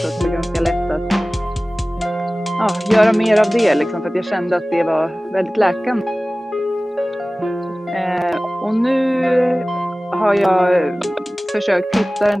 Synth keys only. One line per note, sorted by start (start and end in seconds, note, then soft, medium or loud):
0.00 0.20 G#4 medium
0.00 0.21 C#5 medium
0.00 0.20 G#5 medium
0.20 2.90 F4 loud
0.65 2.00 F5 medium
1.11 2.45 C6 medium
2.01 3.35 F5 medium
2.46 3.81 C6 medium
2.91 3.81 F4 loud
3.36 3.82 F5 medium
3.82 6.51 G#4 medium
4.26 5.61 C#5 medium
4.72 6.05 G#5 medium
5.62 6.96 C#5 medium
6.07 7.42 G#5 medium
6.52 7.42 G#4 medium
6.97 7.42 C#5 medium
7.42 10.12 F4 medium
7.87 9.22 F5 medium
8.33 9.67 C6 medium
9.23 10.57 F5 medium
9.68 11.03 C6 medium
10.13 11.03 F4 medium
10.58 11.03 F5 medium
11.04 12.38 G#4 medium
11.48 12.38 C#5 medium
11.94 12.38 G#5 medium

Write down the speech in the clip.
så att det var ganska lätt att ja, göra mer av det liksom, för att jag kände att det var väldigt läkande. Eh, och nu har jag försökt hitta den